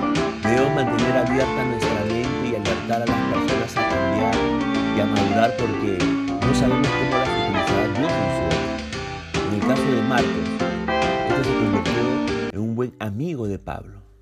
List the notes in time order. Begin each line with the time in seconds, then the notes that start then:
0.01 E3 G3 A#3 C4 D4 E4, muted upright bass stroke
0.15 D2 C3 E3 C4 D4 E4 G4, kick, snare, hi-hat pedal, ride
0.43 E4 G4, ride
0.57 A#1 C3 E3 D4 G4, kick, ride
0.87 A#3 D4
0.98 C2 C3 E3 G3 C4 D4 E4 G4, kick, snare, hi-hat pedal, ride
1.26 F4 A4, ride
1.40 D2 D3 A3 D4 F4 A4, kick, ride
1.82 E2 D3 A3 D4 F4 A4 A#4 D5, kick, snare, hi-hat pedal, ride
1.96 A4 C5
2.10 F4, ride
2.23 F2 D3 A3 D4 F4 A4, kick, ride
2.65 A2 D3 F3 A3 D4 F4 A4, kick, snare, hi-hat pedal, ride
2.93 ride
3.07 G2 C3 G3 A#3 C4 E4 G4, kick, ride
3.21 snare
3.34 A#3 D4 A#4, snare
3.48 F2 C3 G3 A#3 C4 E4 G4 C5, kick, snare, hi-hat pedal, ride
3.76 E3 G3 A#3 C4 E4 G4 D5, ride
3.90 E2 C3 G3 A#3 C4 E4 G4 C5, kick, ride
4.18 A3 C4 A4
4.32 C2 C3 E3 G3 A#3 C4 D4 E4 G4 A#4, kick, snare, hi-hat pedal, ride
4.60 A3 C#4 G4, ride
4.74 A1 E3 G3 A3 C#4 E4 A4, kick, ride
5.16 G#1 E3 G3 C#4 E4 A4 G5, kick, snare, hi-hat pedal, ride
5.31 F5
5.44 C5, ride
5.58 G1 E3 G3 C#4 E4 A4, kick, ride
5.73 G4
5.87 F4
6.00 A1 E3 G3 C#4 E4 A4, kick, snare, hi-hat pedal, ride
6.27 F3 G3 B3 D4 F4, ride
6.42 B1 B2 F3 G3 B3 D4 G4 B4, kick, ride
6.70 B3 D4 A4
6.83 G1 B2 F3 B3 D4 F4 G4 B4, kick, snare, hi-hat pedal, ride
7.11 E4 G4 D5, ride
7.25 A1 B2 F3 B3 D4 F4 G4 A4 B4 F5, kick, ride
7.53 E4 G4 D5
7.67 B1 B2 F3 G3 B3 D4 F4 G4 B4, kick, snare, hi-hat pedal, ride
7.95 C4 E4 C5, ride
8.09 C2 C3 E3 D4 G4, kick, ride
8.36 E3 G3 C4 D4 E4
8.50 D2 C3 E3 D4 G4, kick, snare, hi-hat pedal, ride
8.79 ride
8.92 E2 C3 E3 D4 G4, kick, ride
9.34 G2 C3 E3 G3 C4 D4 E4 G4, kick, snare, hi-hat pedal, ride
9.62 A3 C4 G4, muted upright bass stroke, ride
9.76 F2 F3 G3 C4 G4 A4, kick, ride
10.18 E2 F3 G3 C4 G4 A4, kick, snare, hi-hat pedal, ride
10.46 ride
10.60 D2 F3 G3 C4 F4 G4 A4 C5, kick, ride
10.88 E4 G4 C5
11.01 C2 F3 G3 A3 C4 F4 G4 A4, kick, snare, hi-hat pedal, ride
11.30 D4 F4 C5, ride
11.43 A#1 D3 G3 A#3 D4 G4 A#4, kick, ride
11.72 A3 C4 A4, muted upright bass stroke
11.85 G1 D3 G3 A#3 D4 G4 A#4, kick, snare, hi-hat pedal, ride
12.27 A1 D3 G3 A#3 D4 G4, kick, ride